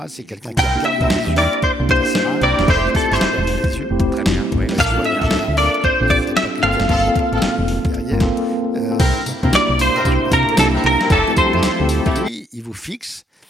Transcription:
0.57 C2 C4 E4 A#4 G5, kick, closed hi-hat, crash
0.74 A#3 D4 E4 G4
0.84 E5, closed hi-hat
1.00 C2 C4 E4 A#4, kick, closed hi-hat
1.10 snare, closed hi-hat
1.27 E2
1.36 C4 E4 A#4 D5, open hi-hat
1.53 closed hi-hat
1.62 C2 C5, kick, closed hi-hat
1.80 C2 A#3 D4 E4 G4
1.89 A#3 D4 E4 G4 C5, kick, closed hi-hat
2.06 closed hi-hat
2.15 snare, closed hi-hat
2.41 C2 C4 E4 A#4 D5, closed hi-hat
2.59 E1 A#3 D4 E4 G4, snare, closed hi-hat
2.67 F1 A3 E4 G4 C5, kick, closed hi-hat
2.86 A3 C4 E4 F4
2.93 G4 A4, kick, closed hi-hat
3.11 G1 A3 E4 G4 C5, closed hi-hat
3.21 snare, closed hi-hat
3.38 E1
3.47 open hi-hat
3.64 kick, closed hi-hat
3.73 F1, closed hi-hat
3.90 F1 A3 C4 E4 G4
4.00 A3 C4 E4 G4, kick, closed hi-hat
4.17 closed hi-hat
4.26 F1, snare, closed hi-hat
4.52 A1, kick, closed hi-hat
4.69 A3 C4 E4 G4, snare, closed hi-hat
4.78 A#1 A#3 D4 A4 F5, kick, closed hi-hat
4.95 C4 D4 F4 A4
5.04 E5, closed hi-hat
5.22 A#1 A#3 D4 A4, kick, closed hi-hat
5.31 D2, snare, closed hi-hat
5.48 D2
5.57 A#3 D4 A4 D5, open hi-hat
5.74 closed hi-hat
5.84 A#1 C5, kick, closed hi-hat
6.01 A#1 C4 D4 F4 A4
6.10 C4 F4 G4 D5, kick, closed hi-hat
6.27 closed hi-hat
6.37 E5, snare, closed hi-hat
6.62 G1 A#3 C4 F4 A4 F5, closed hi-hat
6.80 F#1, snare, closed hi-hat
6.89 G1 A#3 C4 F4 A4, kick, closed hi-hat
7.06 A#3 C4 F4 A4
7.16 kick, closed hi-hat
7.32 A1 A#3 C4 F4 A4, closed hi-hat
7.42 snare, closed hi-hat
7.59 F1
7.68 open hi-hat
7.85 kick, closed hi-hat
7.94 G1, closed hi-hat
8.12 G1 A#3 C4 F4 A#4
8.20 A#3 C4 F4 A4, kick, snare, closed hi-hat
8.37 closed hi-hat
8.91 A#3 C4 F4 A4
8.99 C2 C3 A#3 C4 E4 A#4, kick, closed hi-hat, crash, tambourine
9.26 C3, closed hi-hat, tambourine
9.43 C3 A#3 C4 D4 E4 F#4 A#4, kick, closed hi-hat
9.50 C2 G4, snare, closed hi-hat, tambourine
9.55 D5
9.69 C2
9.79 C5, open hi-hat, tambourine
9.95 C4 E4 A#4, closed hi-hat
10.05 C2 A#3 D4 E4 G4, kick, closed hi-hat, tambourine
10.32 C3 A#4, kick, closed hi-hat, tambourine
10.49 closed hi-hat
10.57 C2 A#3 D4 E4 G4 A4, snare, closed hi-hat, tambourine
10.74 C4 E4 A#4
10.84 C2 A#4, closed hi-hat
11.01 C4 E4 A#4, snare, closed hi-hat
11.10 F1 F3 A3 E4 G4 A4, kick, closed hi-hat, tambourine
11.27 A3 C4 E4 F#4
11.35 F2 G4 C5, kick, closed hi-hat, tambourine
11.53 F2 A3 E4 G4, closed hi-hat
11.63 D2, snare, closed hi-hat, tambourine
11.80 D2 A3 C4 E4 G4
11.89 open hi-hat, tambourine
12.06 A3 E4 G4, kick, closed hi-hat
12.16 closed hi-hat, tambourine

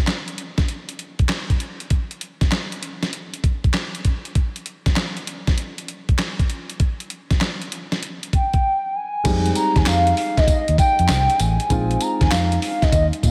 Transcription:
0.07 snare, clap, closed hi-hat
0.28 closed hi-hat
0.38 closed hi-hat
0.58 kick, snare, closed hi-hat
0.68 closed hi-hat
0.89 closed hi-hat
0.99 closed hi-hat
1.19 kick, closed hi-hat
1.29 snare, clap, closed hi-hat
1.50 kick, closed hi-hat
1.60 closed hi-hat
1.80 closed hi-hat
1.90 kick, closed hi-hat
2.11 closed hi-hat
2.21 closed hi-hat
2.41 kick, snare, closed hi-hat
2.52 snare, clap, closed hi-hat
2.72 closed hi-hat
2.83 closed hi-hat
3.03 snare, closed hi-hat
3.13 closed hi-hat
3.34 closed hi-hat
3.44 kick, closed hi-hat
3.64 kick, closed hi-hat
3.74 snare, clap, closed hi-hat
3.95 closed hi-hat
4.05 kick, closed hi-hat
4.25 closed hi-hat
4.35 kick, closed hi-hat
4.56 closed hi-hat
4.66 closed hi-hat
4.86 kick, snare, closed hi-hat
4.96 snare, clap, closed hi-hat
5.17 closed hi-hat
5.27 closed hi-hat
5.47 kick, snare, closed hi-hat
5.58 closed hi-hat
5.78 closed hi-hat
5.88 closed hi-hat
6.09 kick, closed hi-hat
6.18 snare, clap, closed hi-hat
6.39 kick, closed hi-hat
6.50 closed hi-hat
6.70 closed hi-hat
6.80 kick, closed hi-hat
7.00 closed hi-hat
7.10 closed hi-hat
7.31 kick, snare, closed hi-hat
7.41 snare, clap, closed hi-hat
7.62 closed hi-hat
7.72 closed hi-hat
7.92 snare, closed hi-hat
8.03 closed hi-hat
8.23 closed hi-hat
8.33 G5, kick, closed hi-hat
8.53 kick, closed hi-hat
8.95 G#5
9.24 F2 G3 G#3 C4 D#4, kick, closed hi-hat, crash, tambourine
9.46 closed hi-hat
9.55 A#5, closed hi-hat, tambourine
9.76 D#2 G#5, kick, snare, closed hi-hat
9.86 F2 F5, snare, clap, closed hi-hat, tambourine
10.07 closed hi-hat
10.17 F5, open hi-hat
10.37 D#5, kick, snare, closed hi-hat
10.47 D#5, muted fingered electric bass stroke, kick, closed hi-hat, tambourine
10.68 D#2, closed hi-hat
10.78 G5, kick, closed hi-hat, tambourine
10.99 F2, closed hi-hat
11.08 C2, snare, clap, closed hi-hat, tambourine
11.30 closed hi-hat
11.39 A1 G#5, closed hi-hat, tambourine
11.60 closed hi-hat
11.69 A#1 G#3 C4 D#4 F4, kick, closed hi-hat, tambourine
11.91 closed hi-hat
12.01 A#5, closed hi-hat, tambourine
12.21 D#2 G#5, kick, snare, closed hi-hat
12.31 F2 F5, snare, clap, closed hi-hat, tambourine
12.52 closed hi-hat
12.62 F5, open hi-hat
12.82 D#5, kick, snare, closed hi-hat
12.92 D#2 D#5, kick, closed hi-hat, tambourine
13.13 closed hi-hat
13.23 A#2 F5, kick, closed hi-hat, tambourine

